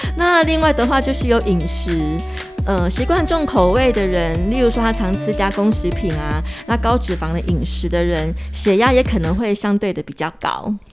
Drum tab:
HH |x-----x-----x-x-x-x-----x-----x-----x-----x-----|x-----x-----x-----o-----x-----x-----x-----x-----|x-----x-----x-x-x-x-----x-----x-----x-----x-----|x-----x-----x-----o-----------x-----x-----o-----|
CP |------------------------x-----------------------|---------x--------------x-----------------x-----|------------------------x-----------------------|------------------------x-----------------x-----|
BD |o-----------------o-----------------o-----------|------------------------------o-----o-----o-----|o-----------------o-----------------o-----------|------------------------------o-----o-----o-----|

HH |------------------------------------------------|------------------------------------------------|
CP |------------------------x-----------------------|---------x--------------x-----------------x-----|
BD |o-----------------o-----------------o-----------|------------------------------o-----o-----o-----|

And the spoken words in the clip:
那另外的话就是有饮食，嗯、习惯重口味的人，例如说他常吃加工食品啊，那高脂肪的饮食的人，血压也可能会相对的比较高。